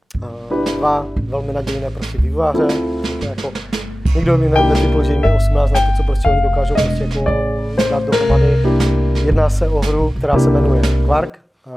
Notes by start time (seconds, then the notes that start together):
0.14 G1, brush sweep, kick
0.50 D4 E4 G4 B4
0.66 snare, hi-hat pedal
1.16 A1, brush sweep, kick
1.67 snare, hi-hat pedal
2.02 snare
2.18 D2, brush sweep, kick
2.54 C4 E4 F4 A4
2.69 snare, hi-hat pedal
3.04 snare
3.21 G1, snare
3.38 snare
3.55 snare
3.73 snare, hi-hat pedal
4.05 B1, kick, crash
4.23 C2, brush sweep, kick
4.56 A#3 D4 E4 G4 G5
4.75 snare, hi-hat pedal
5.23 G1 E5, brush sweep, kick
5.75 G5, snare, hi-hat pedal
6.25 F1 F5, brush sweep, kick
6.75 E1 D#5, snare, hi-hat pedal
7.11 snare
7.26 A1 D5, brush sweep, kick
7.78 C5, snare, hi-hat pedal
8.12 A#4, snare, ride
8.29 C2, brush sweep
8.64 A#3 D4 E4 G4
8.80 snare, hi-hat pedal
9.15 snare
9.31 G1, brush sweep, kick
9.82 snare, hi-hat pedal
9.99 A#1
10.16 B1
10.33 C2 A#3 D4 E4 G4, brush sweep, kick
10.83 snare, hi-hat pedal
11.18 muted upright bass stroke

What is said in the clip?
dva velmi nadějné prostě vývojáře. Teďka jako nikdo by netypl, že jim je 18 na to, co prostě oni dokážou prostě jako dát dohromady. Jedná se o hru, která se jmenuje Quark.